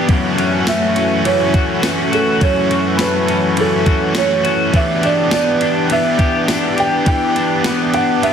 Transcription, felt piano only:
0.69 1.27 E5 medium
1.26 2.15 C#5 medium
2.15 2.43 A4 medium
2.43 3.02 C#5 medium
3.01 3.60 B4 medium
3.61 4.19 A4 medium
4.18 4.77 C#5 loud
4.76 5.05 E5 medium
5.05 5.32 D5 medium
5.34 5.93 D5 loud
5.92 6.81 E5 medium
6.80 7.06 G5 loud
7.08 7.62 G5 loud
7.94 8.24 F#5 medium
8.23 8.33 E5 loud

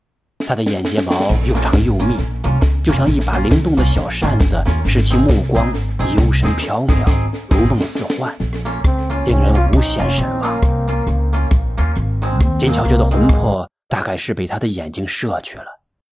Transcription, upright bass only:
1.30 1.74 A#1 loud
1.74 2.11 G#1 loud
2.18 2.41 A#1 medium
2.45 2.60 C2 medium
2.62 2.85 C#2 medium
2.89 3.04 F1 medium
3.07 3.45 A#1 loud
3.52 3.74 C#2 medium
3.78 3.93 C2 medium
3.96 4.18 A#1 loud
4.22 4.38 G#1 loud
4.40 4.62 G1 medium
4.67 4.82 D#2 medium
4.85 5.23 G#1 loud
5.30 5.52 C2 medium
5.56 5.74 A#1 medium
5.74 5.96 G#1 loud
6.00 6.15 A#1 loud
6.18 6.40 C2 medium
6.44 6.60 D#2 medium
6.89 7.01 G#1 loud
7.07 7.25 G#1 loud
7.51 7.69 G#1 loud
8.40 8.78 A#1 loud
8.85 9.22 C#2 medium
9.29 9.67 C2 medium
9.73 9.96 A#1 medium
10.00 10.15 F1 medium
10.18 10.56 A#1 medium
10.62 11.00 C2 medium
11.07 11.45 C#2 loud
11.51 11.74 A#1 medium
11.78 11.94 D#2 medium
11.96 12.41 G#1 loud
12.41 12.79 D#2 loud
12.85 13.23 C2 medium
13.30 13.52 G#1 medium

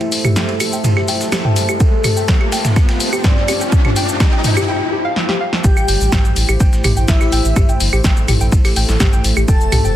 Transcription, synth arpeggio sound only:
0.01 0.09 G5 medium
0.25 0.30 G4 medium
0.36 0.45 G5 medium
0.60 0.66 G4 medium
0.73 0.81 G5 medium
0.97 1.02 G4 medium
1.08 1.17 G5 medium
1.32 1.38 G4 medium
1.45 1.53 G5 medium
1.69 1.74 G4 medium
1.80 1.89 G5 medium
2.04 2.10 G4 medium
2.17 2.25 G5 medium
2.41 2.46 G4 medium
2.52 2.61 G5 medium
2.76 2.82 G4 medium
2.89 2.97 G5 medium
3.13 3.18 G4 medium
3.24 3.33 G5 medium
3.48 3.54 G4 medium
3.61 3.69 G5 medium
3.85 3.90 G4 medium
3.96 4.05 G5 medium
4.20 4.26 G4 medium
4.33 4.41 G5 medium
4.57 4.62 G4 medium
4.68 4.77 G5 medium
4.92 4.96 G4 medium
5.05 5.13 F5 loud
5.29 5.37 G4 medium
5.40 5.49 F5 medium
5.77 5.82 G4 medium
5.88 5.97 G5 medium
6.12 6.18 G4 medium
6.25 6.33 G5 medium
6.49 6.54 G4 medium
6.60 6.69 G5 medium
6.84 6.90 G4 medium
6.97 7.05 G5 medium
7.21 7.26 G4 medium
7.32 7.41 G5 medium
7.56 7.62 G4 medium
7.69 7.77 G5 medium
7.93 7.98 G4 medium
8.04 8.13 G5 medium
8.28 8.34 G4 medium
8.41 8.49 G5 medium
8.65 8.70 G4 medium
8.76 8.85 G5 medium
9.00 9.06 G4 medium
9.13 9.21 G5 medium
9.37 9.42 G4 medium
9.48 9.57 G5 medium
9.72 9.78 G4 medium
9.85 9.93 G5 medium

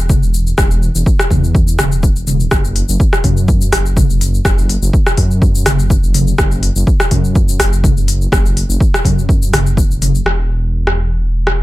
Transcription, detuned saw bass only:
0.00 0.16 E1 medium
0.22 0.52 E1 medium
0.58 0.89 E1 loud
0.95 1.03 E1 medium
1.30 1.80 E2 medium
1.79 2.10 E1 medium
2.16 2.46 E1 medium
2.51 2.82 F#1 loud
2.89 2.97 F#1 medium
3.24 3.74 F#2 medium
3.73 4.04 F#1 medium
4.10 4.40 F#1 medium
4.45 4.76 F#1 loud
4.82 4.90 F#1 medium
5.18 5.67 F#2 medium
5.66 5.97 F#1 medium
6.03 6.33 F#1 medium
6.39 6.70 F#1 loud
6.76 6.84 F#1 medium
7.11 7.61 F#2 medium
7.60 7.91 F#1 medium
7.97 8.27 F#1 medium
8.32 8.63 F#1 loud
8.69 8.77 F#1 medium
9.05 9.55 F#2 medium
9.53 9.84 F#1 medium
9.90 10.20 F#1 medium
10.25 11.63 E1 medium

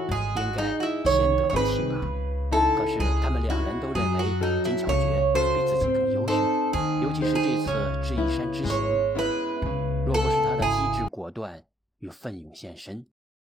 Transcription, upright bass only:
0.09 0.72 G#1 medium
1.05 1.37 C2 medium
1.53 1.76 G#1 medium
1.79 2.01 C2 medium
2.02 2.66 C#2 medium
3.00 3.62 C#2 medium
3.95 4.56 F#2 medium
4.87 5.48 C#2 medium
5.81 6.41 G#2 medium
6.73 7.34 D#2 medium
7.66 8.30 C#2 medium
8.64 9.28 G#1 medium
9.62 10.25 C#2 medium
10.60 11.08 G#1 medium

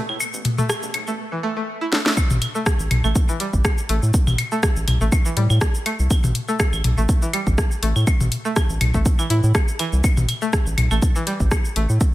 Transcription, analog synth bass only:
0.09 0.18 A2 medium
0.34 0.43 A1 loud
0.83 0.92 A1 loud
0.94 1.05 B1 medium
1.08 1.19 A1 medium
2.31 2.40 A1 loud
2.80 2.89 A1 loud
2.91 3.02 B1 medium
3.04 3.13 A1 medium
3.53 3.62 A1 medium
3.89 4.00 A1 loud
4.03 4.12 A2 medium
4.27 4.36 A1 loud
4.76 4.85 A1 loud
4.88 4.98 B1 medium
5.01 5.10 A1 medium
5.37 5.47 A2 medium
5.50 5.59 A2 loud
5.99 6.08 C2 medium
6.24 6.33 A1 loud
6.73 6.82 A1 loud
6.84 6.95 B1 medium
6.98 7.07 A1 medium
7.47 7.56 A1 medium
7.83 7.93 A1 loud
7.96 8.05 A2 medium
8.21 8.30 A1 loud
8.70 8.79 A1 loud
8.81 8.92 B1 medium
8.94 9.03 A1 medium
9.30 9.41 A2 medium
9.43 9.53 A2 loud
9.93 10.02 C2 medium
10.17 10.26 A1 loud
10.66 10.76 A1 loud
10.78 10.88 B1 medium
10.91 11.00 A1 medium
11.40 11.49 A1 loud
11.76 11.87 A1 loud
11.89 11.98 A2 medium

